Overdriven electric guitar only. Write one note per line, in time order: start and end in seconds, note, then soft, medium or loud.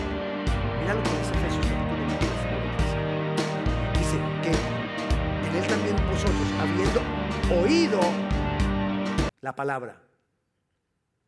0.00 0.76 G2 medium
0.00 0.46 G3 medium
0.00 0.18 A#3 medium
0.00 1.34 D4 medium
0.18 2.49 A#3 medium
0.47 1.05 G3 medium
0.76 1.33 D3 medium
1.05 1.91 G3 medium
1.34 1.62 D#3 medium
1.62 3.07 D#3 medium
1.92 2.78 G3 medium
2.20 3.65 D#4 medium
2.49 4.81 A#3 medium
2.79 3.36 G3 medium
3.08 3.94 D#3 medium
3.37 4.23 G3 medium
3.66 4.52 D#4 medium
3.95 5.39 D#3 medium
4.24 5.11 G3 medium
4.53 5.96 D#4 medium
4.82 7.14 A#3 medium
5.11 5.68 G3 medium
5.40 6.27 D#3 medium
5.68 6.56 G3 medium
5.98 6.27 D#4 medium
6.26 7.72 G2 medium
6.56 7.43 G3 medium
6.85 8.29 D4 medium
7.15 9.29 A#3 medium
7.43 8.01 G3 medium
7.72 9.18 D3 medium
8.01 8.88 G3 medium
8.30 9.16 D4 medium
8.60 9.29 G2 medium
8.89 9.29 G3 medium
9.18 9.29 D4 medium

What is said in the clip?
Mira lo que dice Efesios capítulo 1, versículo 13. Dice que en él también vosotros, habiendo oído la palabra,